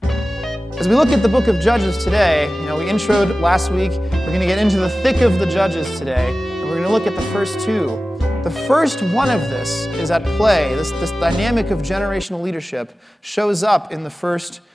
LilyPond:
<<
  \new Staff \with { instrumentName = "Lead electric guitar" } { \time 12/8 \key a \mixolydian \tempo 4. = 59 cis''8 dis''8 cis''8 cis''4 a'8 g'2~ g'8 r8 | c''8 d''8 c''8 c''4 a'8 fis'2~ fis'8 r8 | r8 dis''8 cis''4. a'8 g'4. r4. | }
  \new Staff \with { instrumentName = "Grand piano" } { \time 12/8 \key a \mixolydian <cis' g' b'>8 <cis' g' b'>8 <cis' g' b'>8 <cis' g' b'>8 <cis' g' b'>8 <cis' g' b'>8 <cis' g' b'>8 <cis' g' b'>8 <cis' g' b'>8 <cis' g' b'>8 <cis' g' b'>8 <cis' g' b'>8 | <e' fis' c''>8 <e' fis' b'>8 <e' fis' c''>8 <e' fis' c''>8 <e' fis' c''>8 <e' fis' c''>8 <e' fis' c''>8 <e' fis' c''>8 <e' fis' c''>8 <e' fis' c''>8 <e' fis' c''>8 <e' fis' c''>8 | <cis' g' b'>8 <cis' g' cis''>8 <cis' g' b'>8 <cis' g' b'>8 <cis' g' b'>8 <cis' g' b'>8 <cis' g' cis''>8 <cis' g' b'>8 <cis' g' b'>8 <cis' g' b'>8 <cis' g' b'>8 <cis' g' b'>8 | }
  \new Staff \with { instrumentName = "Tonewheel organ" } { \time 12/8 \key a \mixolydian <cis' g' b'>1. | <e' fis' c''>1. | <cis' g' b'>1. | }
  \new Staff \with { instrumentName = "Clean electric guitar" } { \time 12/8 \key a \mixolydian <a, g b cis'>8 r4 <a, g b cis'>8 r2 r8 <a, g b cis'>8 r4 | <d fis c' e'>8 r4 <d fis c' e'>8 r2 r8 <d fis c' e'>8 r4 | <a, g b cis'>8 r4 <a, g b cis'>8 r2 r8 <a, g b cis'>8 r4 | }
  \new Staff \with { instrumentName = "Upright bass" } { \clef bass \time 12/8 \key a \mixolydian a,,4. cis,4. e,4. cis,4. | d,4. e,4. fis,4. g,4. | a,4. a,,4. b,,4. g,,4. | }
  \new DrumStaff \with { instrumentName = "Drums" } \drummode { \time 12/8 <hh bd>4 hh8 <hh sn>4 hh8 <hh bd>4 hh8 <hh sn>4 hh8 | <hh bd>4 hh8 <hh sn>4 hh8 <hh bd>4 <hh sn>8 <hh sn>4 hh8 | <hh bd>4 hh8 <hh sn>4 <hh sn>8 <hh bd>4 <hh sn>8 <hh sn>4 hh8 | }
>>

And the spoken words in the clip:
As we look at the book of Judges today, you know, we introed last week. We're going to get into the thick of the Judges today, and we're going to look at the first two. The first one of this is at play. This, this dynamic of generational leadership shows up in the first